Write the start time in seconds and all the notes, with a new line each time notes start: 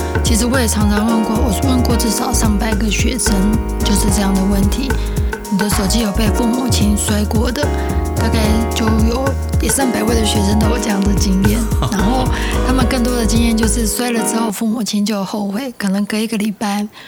Already playing: D#2 F#3 C#4 D#4 F4 G#4 A#4
0.15 C#2, cross-stick
0.26 kick, shaker
0.42 shaker
0.54 D#2 A#5, cross-stick, open hi-hat, shaker
0.70 shaker
0.80 G#5, kick, shaker
0.96 F#5, cross-stick, shaker
1.07 F#3 C#4 D#4 F4 A#4, open hi-hat, shaker
1.23 shaker
1.35 D#2 D#5, kick, shaker
1.51 F5, shaker
1.62 D#2 F#3 C#4 D#4 F4 G#4, open hi-hat, shaker
1.78 C#2, shaker
1.89 G#3 B3 D#4 F#4 A#4, kick, shaker
2.06 shaker
2.17 open hi-hat, shaker
2.33 G#1
2.44 kick, shaker
2.60 shaker
2.72 G#1, cross-stick, open hi-hat, shaker
2.88 shaker
2.98 kick, shaker
3.14 shaker
3.26 F#1 G#3 B3 D#4 F#4 A#4, cross-stick, open hi-hat, shaker
3.41 shaker
3.53 G#1, kick, shaker
3.69 shaker
3.80 G#1 G#3 B3 D#4 F#4 A#4, open hi-hat, shaker
3.96 F#1, shaker
4.07 G#1 G#3 B3 D#4 F#4 G#4, kick, shaker
4.24 shaker
4.35 open hi-hat, shaker
4.51 F#1, shaker
4.62 kick, shaker
4.78 shaker
4.90 G#1, cross-stick, open hi-hat, shaker
5.06 shaker
5.16 kick, shaker
5.32 cross-stick, shaker
5.45 A#5, open hi-hat, shaker
5.60 G#5, cross-stick, shaker
5.71 G#1 F#5, kick, clap, shaker
5.87 G#1 D#5, shaker
5.99 C#5, open hi-hat, shaker
6.14 F#1 D#5, shaker
6.25 F#3 C#4 D#4 F4 A4, kick, shaker
6.35 A#4
6.43 shaker
6.53 open hi-hat, shaker
6.69 D#2
6.81 kick, shaker
6.96 shaker
7.08 D#2, cross-stick, open hi-hat, shaker
7.24 shaker
7.35 kick, shaker
7.50 shaker
7.62 C#2 F#3 C#4 D#4 F4 G#4, cross-stick, open hi-hat, shaker
7.78 shaker
7.89 D#2, kick, shaker
8.05 shaker
8.16 D#2 F#3 C#4 D#4 F4 A#4, open hi-hat, shaker
8.32 C#2, shaker
8.43 D#2 F#3 C#4 D#4 F4 G#4, kick, shaker
8.61 shaker
8.71 open hi-hat, shaker
8.87 C#2, cross-stick
8.99 kick, shaker
9.14 shaker
9.26 D#2, cross-stick, open hi-hat, shaker
9.42 shaker
9.53 kick, shaker
9.69 cross-stick, shaker
9.79 F#3 C#4 D#4 F4 G#4, open hi-hat, shaker
9.96 shaker
10.07 D#2 F5, kick, shaker
10.23 G#5, shaker
10.35 D#2 A#5, open hi-hat, shaker
10.51 C#2 F#5, shaker
10.62 G#3 B3 D#4 F#4 A#4, kick, shaker
10.79 shaker
10.90 open hi-hat, shaker
11.06 G#1
11.17 kick, shaker
11.32 shaker
11.45 G#1, cross-stick, open hi-hat, shaker
11.60 shaker
11.71 kick, shaker
11.87 shaker
11.98 F#1 G#3 A#3 D#4 F#4 A#4, cross-stick, open hi-hat, shaker
12.05 B3
12.14 shaker
12.26 G#1, kick, shaker
12.42 shaker
12.52 G#1 G#3 B3 D#4 F#4 B4, open hi-hat, shaker
12.69 F#1, shaker
12.80 G#1 G#3 B3 D#4 F#4 C#5, kick, shaker
12.97 shaker
13.08 open hi-hat, shaker
13.24 F#1, shaker
13.35 kick, shaker
13.51 shaker
13.63 G#1, cross-stick, open hi-hat, shaker
13.79 shaker
14.16 G#3 B3 D#4 F#4 A#4